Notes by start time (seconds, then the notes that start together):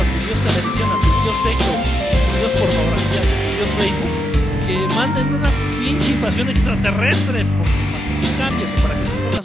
Already playing: C2 G3 C4 F4 A4
0.07 tambourine
0.20 closed hi-hat, tambourine
0.33 G1, tambourine
0.46 snare, closed hi-hat, tambourine
0.61 D6, tambourine
0.75 G1 C6, snare, closed hi-hat, tambourine
0.88 tambourine
1.00 G1 G3 C4 F4, kick, closed hi-hat, tambourine
1.05 A4
1.14 tambourine
1.29 closed hi-hat, tambourine
1.42 C2, tambourine
1.56 G5, closed hi-hat, tambourine
1.60 snare
1.70 F5, tambourine
1.83 C2 G3 C4 F4 A4, closed hi-hat, tambourine
2.00 D5
2.13 C2 C5, kick, snare, tambourine
2.26 snare, tambourine
2.39 tambourine
2.53 G1, snare, tambourine
2.66 A1, snare, tambourine
2.79 tambourine
2.94 G1, snare
3.08 snare, tambourine
3.21 G1 G2 D3 G3 A#3 D4 G4, kick, crash
3.52 closed hi-hat
3.63 D2 C5
3.78 A#4, snare, closed hi-hat
4.05 E2 A#4, closed hi-hat
4.34 E1 A4, kick, closed hi-hat
4.61 closed hi-hat
4.75 G2 C5
4.89 A#4, snare, closed hi-hat
5.17 G1, closed hi-hat
5.43 G1 G2 D3 G3 A#3 D4 G4, kick, closed hi-hat
5.47 A4
5.72 closed hi-hat
5.86 D2
6.00 snare, closed hi-hat
6.28 E2, closed hi-hat
6.55 E1, kick, closed hi-hat
6.84 closed hi-hat
6.97 G2
7.11 snare, closed hi-hat
7.38 G1, closed hi-hat
7.63 G1 G2 D3 G3 A#3 D4 G4, kick, closed hi-hat
7.94 closed hi-hat
8.07 D2
8.22 snare, closed hi-hat
8.49 E2 D5, closed hi-hat
8.77 E1, kick, closed hi-hat
9.05 C5, closed hi-hat
9.18 G2
9.32 snare, closed hi-hat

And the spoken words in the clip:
a tu dios televisión, a tu dios sexo y a tu dios pornografía y a tu dios Facebook, que manden una pinche invasión extraterrestre, porque para que tú cambies o para que tú pongas